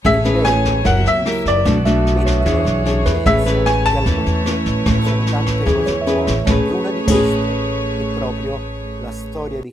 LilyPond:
<<
  \new Staff \with { instrumentName = "Grand piano" } { \time 4/4 \key a \major \tempo 4 = 149 e''4 gis''4 fis''8 e''4 d''8~ | d''4. r2 r8 | e''4 gis''8 a''2~ a''8~ | a''2. r4 |
r1 | r1 | }
  \new Staff \with { instrumentName = "Tine electric piano" } { \time 4/4 \key a \major r4 cis''4~ cis''16 r4. r16 | r8 e''4 cis''16 e''4 r8. b'8~ | b'8 r2. r8 | r2 r8 cis''16 e''4~ e''16 |
cis''8 r4 cis''2~ cis''8~ | cis''1 | }
  \new Staff \with { instrumentName = "String section" } { \time 4/4 \key a \major << { <a b' cis''>2 <ais g' e''>2 | <b a'>2 <gis' cis''>2 | <a b' cis''>1~ | <a b' cis''>1 |
<a gis' b' cis''>1~ | <a gis' b' cis''>1 | } \\ { gis'2 r2 | fis'1 | e'1~ | e'1 |
r1 | r1 | } >> }
  \new Staff \with { instrumentName = "Nylon-string guitar" } { \time 4/4 \key a \major << { <cis' gis' b'>8 <cis' gis' b'>4. <e' g' ais'>8 r8 <e' g' ais'>4 | <a d' fis'>8 <a d' fis'>4. <d' gis' cis''>4 <d' gis' cis''>8 r8 | <cis' gis' b'>8 <cis' gis' b'>4. <cis' b'>4 <cis' b'>4~ | <cis' b'>8 <cis' b'>4. <cis' gis' b'>8 r8 <cis' gis' b'>8 r8 |
<a cis' gis' b'>8 r4 <a cis' gis' b'>2~ <a cis' gis' b'>8~ | <a cis' gis' b'>1 | } \\ { a2 fis2 | b,2 e2 | a2 e2 | a2 e2 |
r1 | r1 | } >> }
  \new Staff \with { instrumentName = "Upright bass" } { \clef bass \time 4/4 \key a \major a,,2 fis,,8 cis,4 fis,,8 | b,,2 e,8 b,,4 e,8 | a,,2 e,8 e,4 a,,8 | a,,2 e,8 e,4 a,,8 |
a,,8 r4 a,,2~ a,,8~ | a,,1 | }
  \new DrumStaff \with { instrumentName = "Drums" } \drummode { \time 4/4 <bd sn>8 sn8 <ss sn>8 <bd sn>8 <bd sn>8 sn8 <ss sn>8 <bd sn>8 | <bd ss sn>8 sn8 sn8 <bd ss sn>8 <bd sn>8 sn8 sn8 <bd ss sn>8 | <bd sn>8 sn8 <ss sn>8 <bd sn>8 <bd sn>8 sn8 <ss sn>8 <bd sn>8 | <bd ss sn>8 sn8 sn8 <bd ss sn>8 <bd sn>8 sn8 sn8 <bd ss sn>8 |
<bd sn>4 r8 <cymc bd>8 r4 r4 | r4 r4 r4 r4 | }
>>